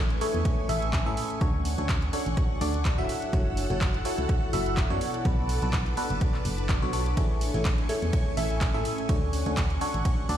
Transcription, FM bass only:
0.00 0.18 A1 loud
0.34 0.43 E2 medium
0.69 1.03 A1 medium
1.06 1.15 A2 medium
1.41 1.75 D2 loud
1.78 2.10 D2 loud
2.26 2.35 A1 medium
2.61 2.95 D2 loud
2.98 3.07 D1 medium
3.33 3.67 F#1 loud
3.70 4.02 F#1 loud
4.18 4.27 C#2 medium
4.53 4.87 F#1 medium
4.90 4.99 F#2 medium
5.25 5.59 B1 loud
5.62 5.94 B1 loud
6.10 6.19 F#1 medium
6.45 6.79 F#1 loud
6.82 7.14 B1 loud
7.17 7.51 A1 loud
7.54 7.86 A1 loud
8.02 8.11 E2 medium
8.37 8.71 A1 medium
8.74 8.84 A2 medium
9.09 9.43 D2 loud
9.46 9.78 D2 loud
9.94 10.03 A1 medium
10.29 10.37 D2 medium

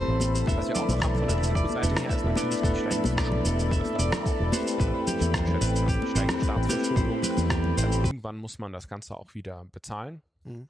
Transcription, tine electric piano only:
0.00 0.46 A3 medium
0.00 0.49 C4 medium
0.00 0.48 E4 medium
0.00 0.49 G4 medium
0.00 0.49 B4 medium
0.00 0.49 C5 medium
0.46 1.79 A3 medium
0.46 1.79 B3 medium
0.46 1.79 D4 medium
0.46 1.80 E4 medium
0.46 1.80 B4 medium
1.82 2.33 A3 medium
1.82 2.33 B3 medium
1.82 2.33 D4 medium
1.82 2.34 E4 medium
1.82 2.34 B4 medium
2.36 2.60 A3 medium
2.36 2.60 B3 medium
2.36 2.60 D4 medium
2.36 2.61 E4 medium
2.36 2.61 B4 medium
2.62 4.49 A3 medium
2.62 4.49 B3 medium
2.62 4.50 D4 medium
2.62 4.50 E4 medium
2.62 4.51 B4 medium
4.52 4.76 A3 loud
4.52 4.77 C4 medium
4.52 4.77 E4 medium
4.52 4.77 G4 medium
4.52 4.77 B4 loud
4.78 6.11 A3 medium
4.78 6.12 C4 medium
4.78 6.12 E4 medium
4.78 6.12 G4 medium
4.78 6.13 B5 medium
6.15 6.66 A3 medium
6.15 6.66 C4 medium
6.15 6.66 E4 medium
6.15 6.66 G4 medium
6.15 6.67 B5 medium
6.69 6.93 A3 medium
6.69 6.93 C4 medium
6.69 6.93 E4 medium
6.69 6.93 G4 medium
6.69 6.94 B4 medium
6.95 8.11 A3 medium
6.95 8.11 C4 medium
6.95 8.11 E4 medium
6.95 8.11 G4 medium
6.95 8.11 B5 medium

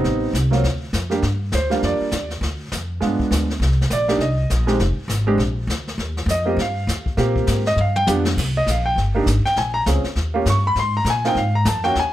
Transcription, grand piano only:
0.00 0.31 G3 medium
0.00 0.32 B3 medium
0.00 0.32 C4 medium
0.00 0.32 D#4 medium
0.51 0.62 F#3 medium
0.51 0.62 A#3 medium
0.51 0.62 C4 medium
0.51 0.63 F4 medium
1.10 1.21 G3 medium
1.10 1.21 A#3 medium
1.10 1.22 D4 medium
1.10 1.22 G4 medium
1.55 1.81 C5 medium
1.70 2.09 G3 medium
1.70 2.10 A#3 medium
1.70 2.10 D4 medium
1.70 2.10 F4 medium
1.85 2.28 D5 medium
3.01 3.45 G#3 medium
3.01 3.45 B3 medium
3.01 3.46 D4 medium
3.01 3.46 F4 medium
3.93 4.19 D5 medium
4.08 4.19 A#3 medium
4.08 4.19 D4 medium
4.08 4.19 D#4 medium
4.08 4.19 G4 medium
4.21 4.65 D#5 medium
4.67 4.78 G#3 medium
4.67 4.78 C4 medium
4.67 4.79 D#4 medium
4.67 4.79 G4 medium
5.27 5.38 G#3 medium
5.27 5.38 C4 medium
5.27 5.38 D4 medium
5.27 5.38 G4 medium
6.31 6.57 D#5 medium
6.45 6.56 A#3 medium
6.45 6.57 C4 medium
6.45 6.57 F4 medium
6.45 6.57 G4 medium
6.61 7.04 F5 medium
7.17 7.62 A#3 medium
7.17 7.62 C4 medium
7.17 7.62 F4 medium
7.17 7.62 G4 medium
7.67 7.78 D#5 loud
7.81 7.97 F5 medium
7.96 8.07 G5 loud
8.07 8.23 B3 medium
8.07 8.23 D4 medium
8.07 8.24 F4 medium
8.07 8.24 G4 medium
8.57 8.67 D#5 loud
8.71 8.86 F5 medium
8.86 8.96 G5 medium
9.15 9.25 A#3 medium
9.15 9.26 D4 medium
9.15 9.26 D#4 medium
9.15 9.26 G4 medium
9.46 9.56 G5 loud
9.58 9.75 G#5 medium
9.74 9.81 A#5 loud
9.86 10.02 C4 medium
9.86 10.02 C#4 soft
9.86 10.03 F4 soft
9.86 10.03 G#4 medium
10.34 10.44 A#3 medium
10.34 10.45 C#4 medium
10.34 10.45 F4 medium
10.34 10.45 G4 medium
10.50 10.65 C#6 loud
10.67 10.77 B5 loud
10.79 10.95 C6 loud
10.97 11.07 A#5 loud
11.10 11.25 G#5 medium
11.25 11.35 A#3 medium
11.25 11.35 C4 medium
11.25 11.35 D#4 medium
11.25 11.35 F4 medium
11.25 11.37 G5 medium
11.38 11.54 F5 medium
11.55 11.66 A#5 medium
11.68 11.84 A5 medium
11.84 11.94 A#3 medium
11.84 11.94 C#4 medium
11.84 11.94 F4 medium
11.84 11.94 F#4 medium
11.84 11.95 G5 loud
11.99 12.12 G#5 loud

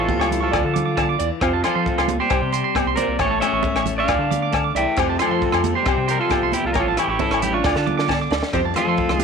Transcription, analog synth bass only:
0.19 0.50 C#2 loud
0.53 0.63 D2 loud
0.65 1.16 D3 medium
1.20 1.30 E2 medium
1.41 1.62 F2 loud
1.76 1.86 F3 loud
1.98 2.19 C#2 loud
2.30 2.41 C2 loud
2.42 2.63 C3 medium
2.86 2.96 C2 medium
3.08 3.18 C2 medium
3.20 3.41 A1 loud
3.53 3.63 A1 medium
3.74 4.06 A1 medium
4.08 4.18 D2 loud
4.19 4.72 D3 loud
4.74 4.86 C2 loud
4.98 5.19 F2 loud
5.31 5.41 F3 loud
5.54 5.75 F2 loud
5.86 5.97 C2 loud
5.98 6.19 C3 medium
6.42 6.53 C2 medium
6.65 6.75 C2 medium
6.75 6.96 A1 loud
7.07 7.18 A1 loud
7.30 7.62 A1 loud
7.64 7.75 D2 loud
7.76 8.28 D3 medium
8.31 8.42 D2 loud
8.53 8.74 F2 loud
8.87 8.97 F3 loud
9.09 9.24 C#2 loud

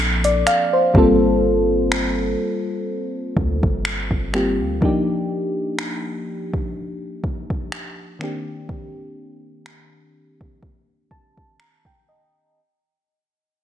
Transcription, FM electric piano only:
0.00 0.90 F3 medium
0.00 0.90 A#3 medium
0.00 0.91 C4 medium
0.00 0.92 D4 medium
0.00 0.92 A4 medium
0.25 0.46 D5 medium
0.47 0.72 F5 medium
0.73 1.19 C5 medium
0.94 4.29 G3 medium
0.94 4.29 A#3 medium
0.94 4.30 C4 medium
0.94 4.31 F4 medium
0.98 4.31 A4 medium
4.33 4.82 G3 medium
4.33 4.81 A#3 soft
4.33 4.82 C4 soft
4.33 4.83 F4 medium
4.33 4.83 G4 medium
4.81 8.16 F3 medium
4.81 8.17 A#3 medium
4.81 8.17 D4 medium
4.81 8.18 D#4 medium
4.85 8.18 G4 medium
8.19 12.03 D#3 medium
8.19 12.04 A#3 medium
8.19 12.04 C4 medium
8.19 12.05 D4 medium
8.24 12.05 G4 medium
11.11 11.56 A5 medium
11.60 11.84 A#5 medium
11.86 12.07 G5 medium
12.09 12.53 D#5 medium

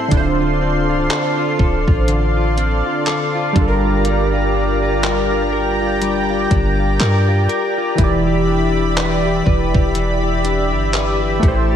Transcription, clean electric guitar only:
0.00 0.23 A2 medium
0.00 0.23 G3 medium
0.00 0.61 C4 medium
0.00 0.23 E4 medium
0.12 2.08 D3 medium
0.40 0.89 F4 medium
0.61 2.56 C4 medium
0.89 1.38 F4 medium
1.10 1.58 A4 medium
1.39 1.87 F4 medium
1.59 3.05 A4 medium
1.88 2.36 F4 medium
2.08 5.58 D3 medium
2.37 2.86 F4 medium
2.58 3.67 C4 medium
2.86 3.35 F4 medium
3.07 3.67 A4 medium
3.35 3.84 F4 medium
3.56 4.05 G3 medium
3.84 4.32 F4 medium
4.05 6.01 G3 medium
4.34 4.82 F4 medium
4.54 6.50 D4 medium
4.83 5.31 F4 medium
5.03 5.51 A#4 medium
5.32 5.80 F4 medium
5.52 6.99 A#4 medium
5.81 6.29 F4 medium
6.02 9.52 G3 medium
6.30 6.78 F4 medium
6.51 8.47 D4 medium
6.79 7.27 F4 medium
7.00 7.48 A#4 medium
7.28 7.76 F4 medium
7.49 8.10 A#4 medium
7.77 8.10 F4 medium
7.98 9.94 E3 medium
8.27 8.75 G4 medium
8.47 10.43 D4 medium
8.76 9.25 G4 medium
8.97 9.45 B4 medium
9.25 9.74 G4 medium
9.46 10.92 B4 medium
9.74 10.23 G4 medium
9.95 11.76 E3 medium
10.23 10.72 G4 medium
10.44 11.54 D4 medium
10.73 11.22 G4 medium
10.93 11.54 B4 medium
11.22 11.71 G4 medium
11.43 11.76 A3 medium
11.71 11.76 G4 medium

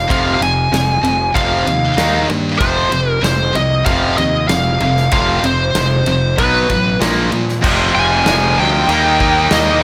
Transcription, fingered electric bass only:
0.10 0.38 F1 medium
0.39 0.68 F1 medium
0.71 1.00 F1 medium
1.02 1.31 F1 medium
1.36 1.63 F1 medium
1.66 1.94 D#2 medium
1.98 2.26 D#2 medium
2.29 2.57 G2 medium
2.60 2.88 F1 loud
2.92 3.20 F1 medium
3.22 3.51 F1 loud
3.55 3.83 C2 medium
3.86 4.14 F1 medium
4.18 4.46 D#2 medium
4.48 4.77 F1 medium
4.81 5.09 F1 medium
5.13 5.40 F1 medium
5.43 5.71 F1 medium
5.75 6.03 F1 medium
6.07 6.34 F1 medium
6.39 6.66 B1 medium
6.70 6.98 A1 medium
7.01 7.28 A#1 medium
7.32 7.60 A#2 medium
7.64 7.92 F1 loud
7.96 8.24 F1 medium
8.28 8.56 F1 loud
8.58 8.86 D2 medium
8.88 9.47 D#2 medium
9.51 9.80 D#2 medium

